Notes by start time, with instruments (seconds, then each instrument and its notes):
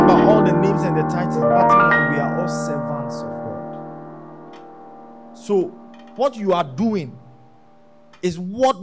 Already playing: upright bass D#2, grand piano D#2 D#3 G3 D4 F4
1.35 grand piano A#4
1.42 grand piano D5
1.50 grand piano F5
1.60 grand piano A#5
1.70 grand piano D6
1.80 grand piano F6
1.91 grand piano A#6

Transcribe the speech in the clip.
about all the names and the titles. Bottom line, we are all servants of God. So, what you are doing is what